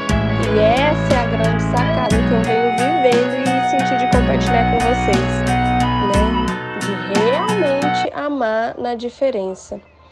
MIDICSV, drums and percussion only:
0, 0, Header, 1, 2, 480
1, 0, Start_track
1, 0, Tempo, 671141
1, 72, Time_signature, 6, 3, 24, 8
1, 5760, End_track
2, 0, Start_track
2, 0, Title_t, "Drums"
2, 65, Note_on_c, 9, 42, 104
2, 68, Note_on_c, 9, 36, 122
2, 136, Note_off_c, 9, 42, 0
2, 140, Note_off_c, 9, 36, 0
2, 309, Note_on_c, 9, 42, 72
2, 380, Note_off_c, 9, 42, 0
2, 550, Note_on_c, 9, 42, 65
2, 622, Note_off_c, 9, 42, 0
2, 789, Note_on_c, 9, 36, 67
2, 790, Note_on_c, 9, 42, 78
2, 794, Note_on_c, 9, 38, 98
2, 860, Note_off_c, 9, 36, 0
2, 862, Note_off_c, 9, 42, 0
2, 866, Note_off_c, 9, 38, 0
2, 1032, Note_on_c, 9, 42, 70
2, 1103, Note_off_c, 9, 42, 0
2, 1266, Note_on_c, 9, 42, 68
2, 1337, Note_off_c, 9, 42, 0
2, 1505, Note_on_c, 9, 42, 95
2, 1508, Note_on_c, 9, 36, 114
2, 1511, Note_on_c, 9, 82, 92
2, 1576, Note_off_c, 9, 42, 0
2, 1579, Note_off_c, 9, 36, 0
2, 1583, Note_off_c, 9, 82, 0
2, 1745, Note_on_c, 9, 42, 63
2, 1755, Note_on_c, 9, 82, 29
2, 1817, Note_off_c, 9, 42, 0
2, 1827, Note_off_c, 9, 82, 0
2, 1989, Note_on_c, 9, 42, 60
2, 1992, Note_on_c, 9, 82, 94
2, 2060, Note_off_c, 9, 42, 0
2, 2063, Note_off_c, 9, 82, 0
2, 2231, Note_on_c, 9, 42, 82
2, 2235, Note_on_c, 9, 38, 102
2, 2303, Note_off_c, 9, 42, 0
2, 2307, Note_off_c, 9, 38, 0
2, 2356, Note_on_c, 9, 82, 27
2, 2428, Note_off_c, 9, 82, 0
2, 2473, Note_on_c, 9, 42, 62
2, 2477, Note_on_c, 9, 82, 86
2, 2545, Note_off_c, 9, 42, 0
2, 2548, Note_off_c, 9, 82, 0
2, 2598, Note_on_c, 9, 82, 27
2, 2669, Note_off_c, 9, 82, 0
2, 2713, Note_on_c, 9, 42, 69
2, 2784, Note_off_c, 9, 42, 0
2, 2950, Note_on_c, 9, 42, 90
2, 2952, Note_on_c, 9, 36, 119
2, 2961, Note_on_c, 9, 82, 73
2, 3022, Note_off_c, 9, 42, 0
2, 3024, Note_off_c, 9, 36, 0
2, 3032, Note_off_c, 9, 82, 0
2, 3193, Note_on_c, 9, 42, 74
2, 3200, Note_on_c, 9, 82, 22
2, 3265, Note_off_c, 9, 42, 0
2, 3272, Note_off_c, 9, 82, 0
2, 3433, Note_on_c, 9, 42, 69
2, 3438, Note_on_c, 9, 82, 77
2, 3505, Note_off_c, 9, 42, 0
2, 3510, Note_off_c, 9, 82, 0
2, 3670, Note_on_c, 9, 42, 85
2, 3675, Note_on_c, 9, 38, 116
2, 3742, Note_off_c, 9, 42, 0
2, 3746, Note_off_c, 9, 38, 0
2, 3799, Note_on_c, 9, 82, 29
2, 3870, Note_off_c, 9, 82, 0
2, 3911, Note_on_c, 9, 42, 70
2, 3918, Note_on_c, 9, 82, 93
2, 3983, Note_off_c, 9, 42, 0
2, 3989, Note_off_c, 9, 82, 0
2, 4038, Note_on_c, 9, 82, 30
2, 4110, Note_off_c, 9, 82, 0
2, 4151, Note_on_c, 9, 42, 79
2, 4222, Note_off_c, 9, 42, 0
2, 4389, Note_on_c, 9, 42, 105
2, 4392, Note_on_c, 9, 36, 108
2, 4400, Note_on_c, 9, 82, 87
2, 4460, Note_off_c, 9, 42, 0
2, 4463, Note_off_c, 9, 36, 0
2, 4471, Note_off_c, 9, 82, 0
2, 4633, Note_on_c, 9, 42, 71
2, 4643, Note_on_c, 9, 82, 29
2, 4705, Note_off_c, 9, 42, 0
2, 4714, Note_off_c, 9, 82, 0
2, 4872, Note_on_c, 9, 42, 64
2, 4875, Note_on_c, 9, 82, 90
2, 4943, Note_off_c, 9, 42, 0
2, 4947, Note_off_c, 9, 82, 0
2, 5113, Note_on_c, 9, 42, 91
2, 5117, Note_on_c, 9, 38, 96
2, 5184, Note_off_c, 9, 42, 0
2, 5189, Note_off_c, 9, 38, 0
2, 5240, Note_on_c, 9, 82, 26
2, 5312, Note_off_c, 9, 82, 0
2, 5354, Note_on_c, 9, 82, 86
2, 5356, Note_on_c, 9, 42, 72
2, 5426, Note_off_c, 9, 82, 0
2, 5427, Note_off_c, 9, 42, 0
2, 5479, Note_on_c, 9, 82, 29
2, 5551, Note_off_c, 9, 82, 0
2, 5592, Note_on_c, 9, 42, 78
2, 5663, Note_off_c, 9, 42, 0
2, 5760, End_track
0, 0, End_of_file